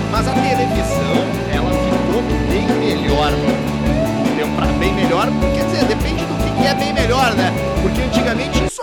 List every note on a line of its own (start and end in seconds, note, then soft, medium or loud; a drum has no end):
0.00 0.13 A1 medium
0.00 0.14 A2 loud
0.00 0.15 E3 loud
0.00 0.16 G3 loud
0.00 0.16 C#4 loud
0.00 0.17 G4 loud
0.00 1.51 G4 medium
0.00 1.51 C#5 medium
0.00 0.32 E5 loud
0.00 1.51 A5 medium
0.15 0.33 A1 medium
0.15 0.35 A2 medium
0.15 0.36 E3 medium
0.15 0.36 G3 medium
0.15 0.37 C#4 medium
0.15 0.37 G4 loud
0.15 kick medium
0.15 open hi-hat medium
0.15 shaker medium
0.25 snare soft
0.25 shaker soft
0.33 0.52 A1 medium
0.33 0.52 A2 medium
0.33 0.70 G5 loud
0.33 snare loud
0.33 open hi-hat medium
0.33 shaker medium
0.37 0.53 E3 medium
0.37 0.54 G3 medium
0.37 0.55 C#4 loud
0.37 0.55 G4 loud
0.54 0.72 A1 medium
0.54 0.73 A2 medium
0.54 0.74 E3 loud
0.54 0.74 G3 loud
0.54 0.74 C#4 loud
0.54 0.74 G4 loud
0.54 open hi-hat medium
0.54 shaker medium
0.71 0.93 A2 medium
0.71 0.90 E5 loud
0.71 shaker medium
0.75 0.92 A1 medium
0.75 0.93 E3 loud
0.75 0.94 G3 medium
0.75 0.94 C#4 loud
0.75 0.94 G4 loud
0.75 kick loud
0.75 open hi-hat medium
0.90 1.12 A2 loud
0.90 1.12 E3 loud
0.90 1.07 C#5 loud
0.90 shaker medium
0.94 1.12 E2 medium
0.94 1.13 G3 loud
0.94 1.14 C#4 loud
0.94 1.14 G4 loud
0.94 open hi-hat medium
1.08 1.29 C#5 loud
1.13 1.31 A2 medium
1.13 1.30 A2 loud
1.13 1.33 E3 medium
1.13 1.33 G3 medium
1.13 1.34 C#4 medium
1.13 1.35 G4 loud
1.13 snare loud
1.13 open hi-hat medium
1.13 shaker medium
1.29 1.50 A#1 medium
1.29 1.51 A2 medium
1.29 1.68 D5 loud
1.33 1.52 E3 medium
1.33 1.52 G3 medium
1.33 1.52 C#4 medium
1.33 1.53 G4 medium
1.33 open hi-hat medium
1.33 shaker loud
1.44 shaker soft
1.52 1.70 B1 loud
1.52 1.70 B2 loud
1.52 1.72 F#3 loud
1.52 1.73 A3 loud
1.52 1.71 B3 loud
1.52 1.73 D4 loud
1.52 5.98 D4 medium
1.52 1.74 F#4 medium
1.52 3.08 A4 medium
1.52 3.08 B5 medium
1.52 kick loud
1.52 open hi-hat medium
1.52 shaker medium
1.68 1.91 B2 medium
1.68 1.92 F#3 medium
1.68 1.91 B3 medium
1.68 2.10 C#5 loud
1.68 kick medium
1.68 open hi-hat medium
1.72 1.89 B1 medium
1.72 1.93 A3 medium
1.72 1.93 D4 medium
1.72 1.94 F#4 loud
1.72 shaker loud
1.81 snare soft
1.81 shaker soft
1.91 2.08 B1 medium
1.91 2.09 B2 medium
1.91 2.11 F#3 medium
1.91 2.12 A3 loud
1.91 2.09 B3 medium
1.91 2.12 D4 medium
1.91 2.13 F#4 loud
1.91 snare loud
1.91 open hi-hat medium
1.91 shaker medium
2.09 2.28 B1 medium
2.09 2.29 B2 medium
2.09 2.31 F#3 medium
2.09 2.32 A3 loud
2.09 2.28 B3 loud
2.09 2.32 D4 medium
2.09 2.33 F#4 medium
2.09 2.27 B4 medium
2.09 open hi-hat medium
2.09 shaker medium
2.22 shaker soft
2.28 2.47 B1 medium
2.28 2.48 B2 medium
2.28 2.50 F#3 medium
2.28 2.48 B3 medium
2.28 2.46 A4 medium
2.28 kick loud
2.28 open hi-hat medium
2.28 shaker medium
2.32 2.50 A3 loud
2.32 2.51 D4 medium
2.32 2.52 F#4 loud
2.47 2.67 F#2 medium
2.47 2.68 B2 loud
2.47 2.69 F#3 medium
2.47 2.70 A3 loud
2.47 2.67 B3 medium
2.47 2.64 A4 medium
2.47 kick medium
2.47 open hi-hat medium
2.47 shaker medium
2.52 2.70 D4 loud
2.52 2.71 F#4 loud
2.65 2.86 B2 medium
2.65 2.87 B2 medium
2.65 2.88 F#3 medium
2.65 2.87 B3 medium
2.65 2.94 A4 medium
2.65 snare loud
2.65 open hi-hat medium
2.70 2.89 A3 medium
2.70 2.90 D4 medium
2.70 2.90 F#4 loud
2.70 shaker medium
2.88 3.05 E2 medium
2.88 3.07 B2 medium
2.88 3.06 F#3 medium
2.88 3.07 A3 medium
2.88 3.07 B3 loud
2.88 3.07 D4 medium
2.88 3.08 F#4 medium
2.88 open hi-hat medium
2.88 shaker medium
3.06 3.25 D2 medium
3.06 3.26 D3 loud
3.06 3.26 A3 medium
3.06 3.27 C#4 loud
3.06 3.28 D4 loud
3.06 3.28 F#4 loud
3.06 3.47 A4 medium
3.06 kick loud
3.06 crash medium
3.06 shaker medium
3.11 5.99 F#4 medium
3.11 7.74 C#6 medium
3.26 3.45 D2 medium
3.26 3.45 D3 medium
3.26 3.45 A3 medium
3.26 3.46 C#4 medium
3.26 3.48 D4 medium
3.26 3.46 F#4 medium
3.26 kick medium
3.26 open hi-hat medium
3.26 shaker medium
3.39 snare soft
3.39 shaker soft
3.43 3.63 D3 medium
3.43 3.65 A3 medium
3.43 3.65 C#4 medium
3.43 3.65 F#4 loud
3.43 3.83 C#5 medium
3.47 3.64 D2 medium
3.47 3.66 D4 medium
3.47 snare loud
3.47 open hi-hat medium
3.47 shaker medium
3.64 3.84 D2 medium
3.64 3.83 D3 loud
3.64 3.85 A3 medium
3.64 3.86 C#4 loud
3.64 3.85 D4 loud
3.64 3.85 F#4 medium
3.64 open hi-hat medium
3.64 shaker medium
3.84 4.03 D2 medium
3.84 4.03 D3 medium
3.84 4.04 A3 medium
3.84 4.06 C#4 medium
3.84 4.03 D4 medium
3.84 4.05 F#4 loud
3.84 4.24 E5 loud
3.84 kick loud
3.84 open hi-hat medium
3.84 shaker medium
4.04 4.23 A2 medium
4.04 4.22 D3 medium
4.04 4.23 A3 medium
4.04 4.24 C#4 medium
4.04 4.24 D4 medium
4.04 4.24 F#4 loud
4.04 open hi-hat medium
4.04 shaker loud
4.23 4.42 D3 medium
4.23 4.43 A3 medium
4.23 4.43 C#4 medium
4.23 4.44 D4 medium
4.23 4.43 F#4 medium
4.23 4.61 D5 medium
4.23 snare loud
4.23 open hi-hat medium
4.23 shaker medium
4.43 4.61 D2 medium
4.43 4.60 D3 medium
4.43 4.62 A3 medium
4.43 4.62 C#4 medium
4.43 4.63 D4 medium
4.43 4.62 F#4 medium
4.43 open hi-hat medium
4.43 shaker loud
4.55 shaker soft
4.61 4.81 D2 medium
4.61 4.80 D3 loud
4.61 4.82 A3 loud
4.61 4.82 C#4 loud
4.61 4.82 D4 loud
4.61 4.82 F#4 loud
4.61 5.40 C#5 loud
4.61 kick loud
4.61 open hi-hat medium
4.61 shaker medium
4.81 5.01 D2 medium
4.81 5.00 D3 medium
4.81 5.01 A3 loud
4.81 5.02 C#4 medium
4.81 5.02 D4 medium
4.81 5.01 F#4 loud
4.81 kick medium
4.81 open hi-hat medium
4.81 shaker medium
4.93 shaker soft
5.01 5.20 D2 medium
5.01 5.19 D3 medium
5.01 5.20 A3 medium
5.01 5.21 C#4 medium
5.01 5.21 D4 medium
5.01 5.21 F#4 loud
5.01 snare loud
5.01 open hi-hat medium
5.01 shaker medium
5.20 5.40 D2 medium
5.20 5.39 D3 medium
5.20 5.40 A3 medium
5.20 5.40 C#4 loud
5.20 5.41 D4 medium
5.20 5.41 F#4 loud
5.20 open hi-hat medium
5.20 shaker medium
5.40 5.59 D2 medium
5.40 5.59 D3 medium
5.40 5.59 A3 medium
5.40 5.60 C#4 medium
5.40 5.61 D4 medium
5.40 5.60 F#4 loud
5.40 5.96 C#5 medium
5.40 kick loud
5.40 open hi-hat medium
5.40 shaker medium
5.60 5.78 A2 medium
5.60 5.78 D3 medium
5.60 5.80 A3 medium
5.60 5.79 C#4 loud
5.60 5.80 D4 medium
5.60 5.80 F#4 loud
5.60 open hi-hat medium
5.60 shaker loud
5.79 5.98 G#1 medium
5.79 5.98 D3 medium
5.79 5.99 A3 loud
5.79 5.98 C#4 loud
5.79 5.99 D4 medium
5.79 6.00 F#4 loud
5.79 snare loud
5.79 open hi-hat medium
5.79 shaker medium
5.98 6.18 A1 medium
5.98 6.17 A2 medium
5.98 6.19 E3 loud
5.98 6.18 G3 medium
5.98 6.19 C#4 medium
5.98 6.20 E4 loud
5.98 7.75 G5 medium
5.98 kick loud
5.98 open hi-hat medium
5.98 shaker loud
6.02 6.19 G4 loud
6.02 7.75 A4 medium
6.12 shaker soft
6.18 6.37 A1 medium
6.18 6.36 A2 loud
6.18 6.37 E3 loud
6.18 6.37 G3 loud
6.18 6.38 C#4 loud
6.18 6.40 E4 loud
6.18 6.39 G4 loud
6.18 6.57 E5 loud
6.18 open hi-hat medium
6.18 shaker medium
6.38 6.56 A1 medium
6.38 6.55 A2 medium
6.38 6.56 E3 medium
6.38 6.57 G3 medium
6.38 6.57 C#4 medium
6.38 6.58 E4 medium
6.38 6.59 G4 loud
6.38 kick medium
6.38 open hi-hat medium
6.38 shaker medium
6.50 shaker soft
6.57 6.75 A1 medium
6.57 6.74 A2 medium
6.57 6.76 E3 medium
6.57 6.75 G3 medium
6.57 6.76 C#4 medium
6.57 6.77 E4 loud
6.57 6.78 G4 medium
6.57 6.97 G5 medium
6.57 snare loud
6.57 open hi-hat medium
6.57 shaker medium
6.76 6.95 A1 medium
6.76 6.94 A2 medium
6.76 6.95 E3 medium
6.76 6.96 G3 medium
6.76 6.96 C#4 loud
6.76 6.97 E4 loud
6.76 6.98 G4 loud
6.76 open hi-hat medium
6.76 shaker loud
6.96 7.15 A1 medium
6.96 7.14 A2 medium
6.96 7.15 E3 medium
6.96 7.16 G3 medium
6.96 7.16 C#4 medium
6.96 7.17 E4 loud
6.96 7.18 E5 loud
6.96 kick loud
6.96 open hi-hat medium
6.96 shaker medium
7.00 7.18 G4 loud
7.15 7.34 E2 medium
7.15 7.34 A2 loud
7.15 7.36 E3 loud
7.15 7.36 G3 loud
7.15 7.37 C#4 loud
7.15 7.37 E4 loud
7.15 7.38 G4 medium
7.15 7.54 C#5 loud
7.15 open hi-hat medium
7.15 shaker loud
7.36 7.54 A2 medium
7.36 7.55 E3 medium
7.36 7.55 G3 medium
7.36 7.56 C#4 loud
7.36 7.56 E4 medium
7.36 7.58 G4 medium
7.36 snare loud
7.36 open hi-hat medium
7.36 shaker medium
7.55 7.73 C#2 medium
7.55 7.74 A2 medium
7.55 7.74 E3 medium
7.55 7.75 G3 medium
7.55 7.75 C#4 medium
7.55 7.75 E4 medium
7.55 7.75 C#5 medium
7.55 open hi-hat medium
7.55 shaker loud
7.59 7.76 G4 loud
7.66 shaker soft
7.75 7.93 D2 medium
7.75 7.94 D3 loud
7.75 7.95 F#3 loud
7.75 7.96 A3 loud
7.75 7.94 D4 loud
7.75 7.96 E4 loud
7.75 8.69 F#4 medium
7.75 7.95 F#4 loud
7.75 8.12 D5 medium
7.75 8.69 E5 medium
7.75 8.69 D6 medium
7.75 kick loud
7.75 open hi-hat medium
7.75 shaker medium
7.95 8.13 D2 loud
7.95 8.13 D3 medium
7.95 8.15 F#3 medium
7.95 8.15 A3 medium
7.95 8.15 D4 medium
7.95 8.15 E4 loud
7.95 8.15 F#4 medium
7.95 kick medium
7.95 open hi-hat medium
7.95 shaker loud
8.13 8.32 D2 medium
8.13 8.32 D3 medium
8.13 8.33 F#3 medium
8.13 8.34 A3 medium
8.13 8.36 D4 medium
8.13 8.34 E4 medium
8.13 8.35 F#4 loud
8.13 8.52 E5 medium
8.13 snare loud
8.13 open hi-hat medium
8.13 shaker medium
8.34 8.51 D2 medium
8.34 8.54 D3 medium
8.34 8.55 F#3 loud
8.34 8.55 A3 medium
8.34 8.55 D4 medium
8.34 8.56 E4 loud
8.34 8.55 F#4 loud
8.34 open hi-hat medium
8.53 8.69 D2 medium
8.53 8.69 D3 medium
8.53 8.69 F#3 medium
8.53 8.69 A3 medium
8.53 8.69 D4 loud
8.53 8.69 F#4 medium
8.53 8.69 C#5 medium
8.53 kick loud
8.53 snare medium
8.53 shaker medium
8.57 8.69 E4 loud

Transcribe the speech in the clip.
Mas a televisão, ela ficou bem melhor de um tempo pra. Bem melhor, quer dizer, depende do que, que é bem melhor, né? Porque antigamente tinha isso